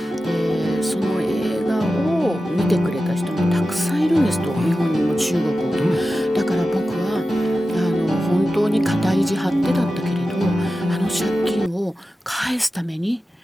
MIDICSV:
0, 0, Header, 1, 2, 480
1, 0, Start_track
1, 0, Tempo, 390371
1, 318, Time_signature, 4, 2, 24, 8
1, 14337, End_track
2, 0, Start_track
2, 0, Title_t, "Steel-string acoustic guitar"
2, 0, Program_c, 0, 25
2, 0, Note_on_c, 0, 50, 65
2, 0, Note_on_c, 0, 57, 64
2, 0, Note_on_c, 0, 60, 72
2, 136, Note_on_c, 0, 66, 59
2, 139, Note_off_c, 0, 60, 0
2, 142, Note_off_c, 0, 50, 0
2, 150, Note_off_c, 0, 57, 0
2, 153, Note_on_c, 0, 60, 61
2, 166, Note_on_c, 0, 57, 59
2, 290, Note_off_c, 0, 57, 0
2, 294, Note_on_c, 0, 50, 79
2, 298, Note_off_c, 0, 60, 0
2, 305, Note_on_c, 0, 57, 79
2, 306, Note_off_c, 0, 66, 0
2, 312, Note_on_c, 0, 60, 91
2, 320, Note_on_c, 0, 66, 88
2, 600, Note_off_c, 0, 66, 0
2, 615, Note_on_c, 0, 66, 57
2, 617, Note_off_c, 0, 50, 0
2, 617, Note_off_c, 0, 60, 0
2, 622, Note_off_c, 0, 57, 0
2, 632, Note_on_c, 0, 60, 57
2, 644, Note_on_c, 0, 57, 46
2, 770, Note_off_c, 0, 57, 0
2, 773, Note_on_c, 0, 50, 66
2, 783, Note_off_c, 0, 60, 0
2, 785, Note_on_c, 0, 57, 77
2, 791, Note_off_c, 0, 66, 0
2, 797, Note_on_c, 0, 60, 76
2, 805, Note_on_c, 0, 66, 83
2, 1073, Note_off_c, 0, 66, 0
2, 1084, Note_off_c, 0, 60, 0
2, 1088, Note_on_c, 0, 66, 57
2, 1096, Note_off_c, 0, 50, 0
2, 1097, Note_off_c, 0, 57, 0
2, 1098, Note_on_c, 0, 60, 53
2, 1112, Note_on_c, 0, 57, 48
2, 1243, Note_off_c, 0, 57, 0
2, 1250, Note_off_c, 0, 60, 0
2, 1250, Note_on_c, 0, 50, 97
2, 1256, Note_off_c, 0, 66, 0
2, 1257, Note_on_c, 0, 57, 78
2, 1265, Note_on_c, 0, 60, 99
2, 1271, Note_on_c, 0, 66, 104
2, 1546, Note_off_c, 0, 66, 0
2, 1561, Note_on_c, 0, 66, 63
2, 1567, Note_off_c, 0, 60, 0
2, 1575, Note_off_c, 0, 50, 0
2, 1579, Note_off_c, 0, 57, 0
2, 1582, Note_on_c, 0, 60, 56
2, 1592, Note_on_c, 0, 57, 49
2, 1733, Note_off_c, 0, 57, 0
2, 1733, Note_on_c, 0, 50, 64
2, 1741, Note_off_c, 0, 60, 0
2, 1745, Note_off_c, 0, 66, 0
2, 1747, Note_on_c, 0, 57, 70
2, 1756, Note_on_c, 0, 60, 72
2, 1764, Note_on_c, 0, 66, 65
2, 2020, Note_off_c, 0, 66, 0
2, 2034, Note_off_c, 0, 60, 0
2, 2035, Note_on_c, 0, 66, 63
2, 2049, Note_on_c, 0, 60, 58
2, 2052, Note_off_c, 0, 57, 0
2, 2057, Note_off_c, 0, 50, 0
2, 2066, Note_on_c, 0, 57, 52
2, 2213, Note_on_c, 0, 43, 84
2, 2217, Note_on_c, 0, 50, 86
2, 2220, Note_off_c, 0, 57, 0
2, 2221, Note_on_c, 0, 53, 88
2, 2222, Note_off_c, 0, 60, 0
2, 2222, Note_off_c, 0, 66, 0
2, 2225, Note_on_c, 0, 55, 85
2, 2227, Note_on_c, 0, 59, 89
2, 2237, Note_on_c, 0, 67, 91
2, 2512, Note_off_c, 0, 67, 0
2, 2524, Note_off_c, 0, 59, 0
2, 2527, Note_on_c, 0, 67, 55
2, 2536, Note_off_c, 0, 55, 0
2, 2537, Note_off_c, 0, 43, 0
2, 2539, Note_off_c, 0, 50, 0
2, 2539, Note_on_c, 0, 59, 59
2, 2541, Note_off_c, 0, 53, 0
2, 2551, Note_on_c, 0, 55, 53
2, 2557, Note_on_c, 0, 53, 52
2, 2688, Note_off_c, 0, 53, 0
2, 2703, Note_off_c, 0, 55, 0
2, 2703, Note_on_c, 0, 53, 79
2, 2707, Note_off_c, 0, 59, 0
2, 2708, Note_off_c, 0, 67, 0
2, 2718, Note_on_c, 0, 55, 72
2, 2722, Note_on_c, 0, 59, 73
2, 2738, Note_on_c, 0, 67, 72
2, 2997, Note_off_c, 0, 67, 0
2, 3007, Note_off_c, 0, 59, 0
2, 3012, Note_on_c, 0, 67, 58
2, 3018, Note_off_c, 0, 55, 0
2, 3021, Note_off_c, 0, 53, 0
2, 3022, Note_on_c, 0, 59, 58
2, 3032, Note_on_c, 0, 55, 50
2, 3044, Note_on_c, 0, 53, 45
2, 3167, Note_off_c, 0, 55, 0
2, 3168, Note_off_c, 0, 53, 0
2, 3170, Note_on_c, 0, 43, 81
2, 3173, Note_on_c, 0, 50, 90
2, 3175, Note_off_c, 0, 59, 0
2, 3179, Note_off_c, 0, 67, 0
2, 3182, Note_on_c, 0, 53, 88
2, 3182, Note_on_c, 0, 55, 95
2, 3190, Note_on_c, 0, 59, 100
2, 3194, Note_on_c, 0, 67, 98
2, 3473, Note_off_c, 0, 67, 0
2, 3488, Note_on_c, 0, 67, 62
2, 3492, Note_off_c, 0, 59, 0
2, 3495, Note_off_c, 0, 43, 0
2, 3497, Note_off_c, 0, 50, 0
2, 3501, Note_off_c, 0, 53, 0
2, 3501, Note_off_c, 0, 55, 0
2, 3507, Note_on_c, 0, 59, 62
2, 3516, Note_on_c, 0, 55, 57
2, 3522, Note_on_c, 0, 53, 52
2, 3642, Note_off_c, 0, 53, 0
2, 3652, Note_off_c, 0, 55, 0
2, 3657, Note_on_c, 0, 53, 74
2, 3661, Note_off_c, 0, 59, 0
2, 3667, Note_on_c, 0, 55, 66
2, 3668, Note_off_c, 0, 67, 0
2, 3676, Note_on_c, 0, 59, 75
2, 3685, Note_on_c, 0, 67, 81
2, 3949, Note_off_c, 0, 67, 0
2, 3960, Note_off_c, 0, 59, 0
2, 3964, Note_on_c, 0, 67, 65
2, 3973, Note_off_c, 0, 55, 0
2, 3975, Note_on_c, 0, 59, 55
2, 3978, Note_off_c, 0, 53, 0
2, 3987, Note_on_c, 0, 55, 60
2, 3996, Note_on_c, 0, 53, 47
2, 4136, Note_off_c, 0, 53, 0
2, 4139, Note_off_c, 0, 55, 0
2, 4141, Note_off_c, 0, 59, 0
2, 4141, Note_on_c, 0, 43, 81
2, 4144, Note_on_c, 0, 50, 95
2, 4146, Note_off_c, 0, 67, 0
2, 4150, Note_on_c, 0, 53, 95
2, 4154, Note_on_c, 0, 55, 92
2, 4156, Note_on_c, 0, 59, 97
2, 4159, Note_on_c, 0, 67, 92
2, 4433, Note_off_c, 0, 67, 0
2, 4445, Note_off_c, 0, 59, 0
2, 4447, Note_on_c, 0, 67, 69
2, 4452, Note_off_c, 0, 55, 0
2, 4460, Note_off_c, 0, 43, 0
2, 4460, Note_on_c, 0, 59, 58
2, 4462, Note_off_c, 0, 50, 0
2, 4462, Note_off_c, 0, 53, 0
2, 4467, Note_on_c, 0, 55, 60
2, 4477, Note_on_c, 0, 53, 52
2, 4609, Note_off_c, 0, 53, 0
2, 4618, Note_off_c, 0, 55, 0
2, 4623, Note_on_c, 0, 53, 75
2, 4627, Note_off_c, 0, 59, 0
2, 4628, Note_off_c, 0, 67, 0
2, 4633, Note_on_c, 0, 55, 76
2, 4641, Note_on_c, 0, 59, 78
2, 4655, Note_on_c, 0, 67, 85
2, 4921, Note_off_c, 0, 67, 0
2, 4932, Note_off_c, 0, 59, 0
2, 4936, Note_on_c, 0, 67, 65
2, 4941, Note_off_c, 0, 55, 0
2, 4942, Note_off_c, 0, 53, 0
2, 4946, Note_on_c, 0, 59, 59
2, 4956, Note_on_c, 0, 55, 57
2, 4965, Note_on_c, 0, 53, 57
2, 5097, Note_off_c, 0, 53, 0
2, 5101, Note_on_c, 0, 43, 93
2, 5106, Note_off_c, 0, 55, 0
2, 5108, Note_on_c, 0, 50, 103
2, 5111, Note_off_c, 0, 59, 0
2, 5112, Note_off_c, 0, 67, 0
2, 5112, Note_on_c, 0, 53, 99
2, 5120, Note_on_c, 0, 55, 105
2, 5125, Note_on_c, 0, 59, 94
2, 5125, Note_on_c, 0, 67, 101
2, 5394, Note_off_c, 0, 67, 0
2, 5408, Note_off_c, 0, 59, 0
2, 5409, Note_on_c, 0, 67, 65
2, 5419, Note_off_c, 0, 55, 0
2, 5420, Note_off_c, 0, 43, 0
2, 5423, Note_on_c, 0, 59, 59
2, 5424, Note_off_c, 0, 50, 0
2, 5426, Note_off_c, 0, 53, 0
2, 5434, Note_on_c, 0, 55, 49
2, 5447, Note_on_c, 0, 53, 53
2, 5569, Note_off_c, 0, 53, 0
2, 5578, Note_off_c, 0, 55, 0
2, 5583, Note_on_c, 0, 53, 71
2, 5588, Note_off_c, 0, 67, 0
2, 5591, Note_off_c, 0, 59, 0
2, 5593, Note_on_c, 0, 55, 68
2, 5606, Note_on_c, 0, 59, 82
2, 5612, Note_on_c, 0, 67, 70
2, 5883, Note_off_c, 0, 67, 0
2, 5894, Note_off_c, 0, 59, 0
2, 5898, Note_on_c, 0, 67, 64
2, 5901, Note_off_c, 0, 53, 0
2, 5906, Note_off_c, 0, 55, 0
2, 5908, Note_on_c, 0, 59, 58
2, 5921, Note_on_c, 0, 55, 65
2, 5929, Note_on_c, 0, 53, 59
2, 6066, Note_off_c, 0, 53, 0
2, 6070, Note_off_c, 0, 55, 0
2, 6071, Note_on_c, 0, 50, 89
2, 6073, Note_off_c, 0, 67, 0
2, 6075, Note_on_c, 0, 57, 97
2, 6078, Note_off_c, 0, 59, 0
2, 6082, Note_on_c, 0, 60, 91
2, 6092, Note_on_c, 0, 66, 93
2, 6365, Note_off_c, 0, 66, 0
2, 6379, Note_on_c, 0, 66, 61
2, 6380, Note_off_c, 0, 60, 0
2, 6385, Note_off_c, 0, 50, 0
2, 6387, Note_off_c, 0, 57, 0
2, 6395, Note_on_c, 0, 60, 54
2, 6410, Note_on_c, 0, 57, 51
2, 6549, Note_off_c, 0, 57, 0
2, 6549, Note_on_c, 0, 50, 68
2, 6553, Note_off_c, 0, 66, 0
2, 6557, Note_off_c, 0, 60, 0
2, 6563, Note_on_c, 0, 57, 75
2, 6572, Note_on_c, 0, 60, 82
2, 6580, Note_on_c, 0, 66, 82
2, 6845, Note_off_c, 0, 66, 0
2, 6860, Note_off_c, 0, 60, 0
2, 6860, Note_on_c, 0, 66, 65
2, 6864, Note_off_c, 0, 50, 0
2, 6871, Note_off_c, 0, 57, 0
2, 6875, Note_on_c, 0, 60, 59
2, 6890, Note_on_c, 0, 57, 52
2, 7024, Note_off_c, 0, 57, 0
2, 7028, Note_on_c, 0, 50, 86
2, 7030, Note_off_c, 0, 60, 0
2, 7033, Note_off_c, 0, 66, 0
2, 7039, Note_on_c, 0, 57, 87
2, 7045, Note_on_c, 0, 60, 97
2, 7053, Note_on_c, 0, 66, 97
2, 7329, Note_off_c, 0, 66, 0
2, 7344, Note_off_c, 0, 50, 0
2, 7344, Note_on_c, 0, 66, 67
2, 7348, Note_off_c, 0, 60, 0
2, 7349, Note_off_c, 0, 57, 0
2, 7362, Note_on_c, 0, 60, 59
2, 7373, Note_on_c, 0, 57, 55
2, 7507, Note_off_c, 0, 57, 0
2, 7508, Note_on_c, 0, 50, 67
2, 7515, Note_off_c, 0, 66, 0
2, 7517, Note_off_c, 0, 60, 0
2, 7522, Note_on_c, 0, 57, 69
2, 7531, Note_on_c, 0, 60, 70
2, 7540, Note_on_c, 0, 66, 71
2, 7807, Note_off_c, 0, 66, 0
2, 7821, Note_on_c, 0, 66, 67
2, 7823, Note_off_c, 0, 50, 0
2, 7827, Note_off_c, 0, 60, 0
2, 7831, Note_off_c, 0, 57, 0
2, 7842, Note_on_c, 0, 60, 60
2, 7854, Note_on_c, 0, 57, 52
2, 7988, Note_off_c, 0, 57, 0
2, 7994, Note_off_c, 0, 66, 0
2, 7998, Note_off_c, 0, 60, 0
2, 7998, Note_on_c, 0, 50, 81
2, 8003, Note_on_c, 0, 57, 95
2, 8013, Note_on_c, 0, 60, 95
2, 8020, Note_on_c, 0, 66, 98
2, 8298, Note_off_c, 0, 66, 0
2, 8309, Note_off_c, 0, 50, 0
2, 8311, Note_off_c, 0, 57, 0
2, 8311, Note_off_c, 0, 60, 0
2, 8313, Note_on_c, 0, 66, 59
2, 8326, Note_on_c, 0, 60, 53
2, 8345, Note_on_c, 0, 57, 51
2, 8480, Note_off_c, 0, 66, 0
2, 8481, Note_off_c, 0, 57, 0
2, 8481, Note_on_c, 0, 50, 76
2, 8487, Note_off_c, 0, 60, 0
2, 8496, Note_on_c, 0, 57, 80
2, 8503, Note_on_c, 0, 60, 75
2, 8512, Note_on_c, 0, 66, 82
2, 8779, Note_off_c, 0, 66, 0
2, 8790, Note_off_c, 0, 50, 0
2, 8790, Note_off_c, 0, 60, 0
2, 8794, Note_on_c, 0, 66, 58
2, 8798, Note_off_c, 0, 57, 0
2, 8805, Note_on_c, 0, 60, 61
2, 8822, Note_on_c, 0, 57, 51
2, 8953, Note_off_c, 0, 57, 0
2, 8959, Note_off_c, 0, 60, 0
2, 8960, Note_off_c, 0, 66, 0
2, 8960, Note_on_c, 0, 50, 85
2, 8968, Note_on_c, 0, 57, 92
2, 8974, Note_on_c, 0, 60, 90
2, 8977, Note_on_c, 0, 66, 105
2, 9258, Note_off_c, 0, 66, 0
2, 9270, Note_off_c, 0, 50, 0
2, 9273, Note_on_c, 0, 66, 68
2, 9274, Note_off_c, 0, 57, 0
2, 9276, Note_off_c, 0, 60, 0
2, 9291, Note_on_c, 0, 60, 56
2, 9309, Note_on_c, 0, 57, 51
2, 9436, Note_on_c, 0, 50, 64
2, 9439, Note_off_c, 0, 57, 0
2, 9440, Note_off_c, 0, 66, 0
2, 9444, Note_off_c, 0, 60, 0
2, 9453, Note_on_c, 0, 57, 74
2, 9459, Note_on_c, 0, 60, 71
2, 9474, Note_on_c, 0, 66, 75
2, 9737, Note_off_c, 0, 66, 0
2, 9748, Note_off_c, 0, 50, 0
2, 9751, Note_off_c, 0, 60, 0
2, 9751, Note_on_c, 0, 66, 64
2, 9756, Note_off_c, 0, 57, 0
2, 9765, Note_on_c, 0, 60, 54
2, 9781, Note_on_c, 0, 57, 53
2, 9919, Note_off_c, 0, 66, 0
2, 9924, Note_on_c, 0, 45, 84
2, 9926, Note_off_c, 0, 60, 0
2, 9932, Note_on_c, 0, 52, 89
2, 9934, Note_off_c, 0, 57, 0
2, 9938, Note_on_c, 0, 55, 91
2, 9944, Note_on_c, 0, 61, 95
2, 9950, Note_on_c, 0, 67, 91
2, 10227, Note_off_c, 0, 67, 0
2, 10232, Note_off_c, 0, 45, 0
2, 10236, Note_off_c, 0, 52, 0
2, 10239, Note_off_c, 0, 55, 0
2, 10241, Note_on_c, 0, 67, 67
2, 10242, Note_off_c, 0, 61, 0
2, 10259, Note_on_c, 0, 61, 56
2, 10276, Note_on_c, 0, 55, 46
2, 10399, Note_on_c, 0, 52, 73
2, 10401, Note_off_c, 0, 55, 0
2, 10405, Note_off_c, 0, 67, 0
2, 10413, Note_off_c, 0, 61, 0
2, 10416, Note_on_c, 0, 55, 81
2, 10429, Note_on_c, 0, 61, 74
2, 10435, Note_on_c, 0, 67, 83
2, 10701, Note_off_c, 0, 67, 0
2, 10710, Note_off_c, 0, 52, 0
2, 10713, Note_off_c, 0, 61, 0
2, 10715, Note_on_c, 0, 67, 55
2, 10718, Note_off_c, 0, 55, 0
2, 10728, Note_on_c, 0, 61, 60
2, 10746, Note_on_c, 0, 55, 48
2, 10882, Note_off_c, 0, 67, 0
2, 10882, Note_on_c, 0, 45, 88
2, 10883, Note_off_c, 0, 55, 0
2, 10888, Note_off_c, 0, 61, 0
2, 10893, Note_on_c, 0, 52, 99
2, 10898, Note_on_c, 0, 55, 98
2, 10903, Note_on_c, 0, 61, 96
2, 10909, Note_on_c, 0, 67, 97
2, 11168, Note_off_c, 0, 67, 0
2, 11183, Note_on_c, 0, 67, 65
2, 11185, Note_off_c, 0, 61, 0
2, 11191, Note_off_c, 0, 45, 0
2, 11196, Note_off_c, 0, 52, 0
2, 11199, Note_off_c, 0, 55, 0
2, 11200, Note_on_c, 0, 61, 61
2, 11213, Note_on_c, 0, 55, 53
2, 11353, Note_off_c, 0, 55, 0
2, 11354, Note_on_c, 0, 52, 66
2, 11356, Note_off_c, 0, 67, 0
2, 11364, Note_off_c, 0, 61, 0
2, 11368, Note_on_c, 0, 55, 65
2, 11379, Note_on_c, 0, 61, 71
2, 11390, Note_on_c, 0, 67, 69
2, 11654, Note_off_c, 0, 67, 0
2, 11667, Note_off_c, 0, 52, 0
2, 11668, Note_on_c, 0, 67, 66
2, 11674, Note_off_c, 0, 55, 0
2, 11680, Note_off_c, 0, 61, 0
2, 11692, Note_on_c, 0, 61, 62
2, 11708, Note_on_c, 0, 55, 53
2, 11833, Note_off_c, 0, 55, 0
2, 11834, Note_on_c, 0, 43, 91
2, 11838, Note_on_c, 0, 50, 95
2, 11839, Note_off_c, 0, 67, 0
2, 11844, Note_off_c, 0, 61, 0
2, 11844, Note_on_c, 0, 53, 85
2, 11848, Note_on_c, 0, 55, 90
2, 11849, Note_on_c, 0, 59, 90
2, 11856, Note_on_c, 0, 67, 88
2, 12128, Note_off_c, 0, 67, 0
2, 12140, Note_off_c, 0, 59, 0
2, 12143, Note_on_c, 0, 67, 55
2, 12148, Note_off_c, 0, 43, 0
2, 12150, Note_off_c, 0, 50, 0
2, 12151, Note_off_c, 0, 55, 0
2, 12153, Note_off_c, 0, 53, 0
2, 12155, Note_on_c, 0, 59, 55
2, 12165, Note_on_c, 0, 55, 58
2, 12171, Note_on_c, 0, 53, 50
2, 12294, Note_off_c, 0, 53, 0
2, 12309, Note_off_c, 0, 55, 0
2, 12309, Note_on_c, 0, 53, 62
2, 12315, Note_off_c, 0, 59, 0
2, 12316, Note_off_c, 0, 67, 0
2, 12324, Note_on_c, 0, 55, 68
2, 12330, Note_on_c, 0, 59, 74
2, 12344, Note_on_c, 0, 67, 78
2, 12609, Note_off_c, 0, 67, 0
2, 12619, Note_off_c, 0, 59, 0
2, 12624, Note_on_c, 0, 67, 60
2, 12625, Note_off_c, 0, 53, 0
2, 12630, Note_off_c, 0, 55, 0
2, 12634, Note_on_c, 0, 59, 56
2, 12645, Note_on_c, 0, 55, 56
2, 12657, Note_on_c, 0, 53, 50
2, 12783, Note_off_c, 0, 53, 0
2, 12785, Note_off_c, 0, 55, 0
2, 12790, Note_on_c, 0, 43, 82
2, 12795, Note_off_c, 0, 59, 0
2, 12797, Note_off_c, 0, 67, 0
2, 12798, Note_on_c, 0, 50, 87
2, 12798, Note_on_c, 0, 53, 109
2, 12800, Note_on_c, 0, 55, 98
2, 12809, Note_on_c, 0, 59, 91
2, 12815, Note_on_c, 0, 67, 111
2, 13083, Note_off_c, 0, 67, 0
2, 13095, Note_off_c, 0, 59, 0
2, 13097, Note_on_c, 0, 67, 62
2, 13100, Note_off_c, 0, 55, 0
2, 13106, Note_off_c, 0, 43, 0
2, 13110, Note_off_c, 0, 50, 0
2, 13110, Note_off_c, 0, 53, 0
2, 13110, Note_on_c, 0, 59, 60
2, 13114, Note_on_c, 0, 55, 57
2, 13127, Note_on_c, 0, 53, 49
2, 13262, Note_off_c, 0, 53, 0
2, 13274, Note_off_c, 0, 67, 0
2, 13275, Note_off_c, 0, 55, 0
2, 13277, Note_on_c, 0, 53, 70
2, 13280, Note_off_c, 0, 59, 0
2, 13290, Note_on_c, 0, 55, 72
2, 13297, Note_on_c, 0, 59, 64
2, 13306, Note_on_c, 0, 67, 77
2, 13560, Note_off_c, 0, 67, 0
2, 13573, Note_off_c, 0, 59, 0
2, 13574, Note_on_c, 0, 67, 66
2, 13583, Note_off_c, 0, 55, 0
2, 13588, Note_on_c, 0, 59, 58
2, 13590, Note_off_c, 0, 53, 0
2, 13597, Note_on_c, 0, 55, 60
2, 13605, Note_on_c, 0, 53, 50
2, 13750, Note_off_c, 0, 53, 0
2, 13752, Note_off_c, 0, 67, 0
2, 13755, Note_on_c, 0, 50, 76
2, 13759, Note_off_c, 0, 55, 0
2, 13759, Note_off_c, 0, 59, 0
2, 13764, Note_on_c, 0, 57, 91
2, 13770, Note_on_c, 0, 60, 96
2, 13778, Note_on_c, 0, 66, 101
2, 14047, Note_off_c, 0, 66, 0
2, 14062, Note_on_c, 0, 66, 61
2, 14067, Note_off_c, 0, 60, 0
2, 14069, Note_off_c, 0, 50, 0
2, 14073, Note_off_c, 0, 57, 0
2, 14082, Note_on_c, 0, 60, 56
2, 14098, Note_on_c, 0, 57, 47
2, 14236, Note_off_c, 0, 66, 0
2, 14239, Note_off_c, 0, 57, 0
2, 14241, Note_on_c, 0, 50, 73
2, 14247, Note_off_c, 0, 60, 0
2, 14253, Note_on_c, 0, 57, 73
2, 14266, Note_on_c, 0, 60, 75
2, 14270, Note_on_c, 0, 66, 85
2, 14337, Note_off_c, 0, 50, 0
2, 14337, Note_off_c, 0, 57, 0
2, 14337, Note_off_c, 0, 60, 0
2, 14337, Note_off_c, 0, 66, 0
2, 14337, End_track
0, 0, End_of_file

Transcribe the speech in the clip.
でその映画を見てくれた人もたくさんいるんですと、日本にも中国をと。だから僕はあの本当に固い意地張ってだったけれどあの借金を返すために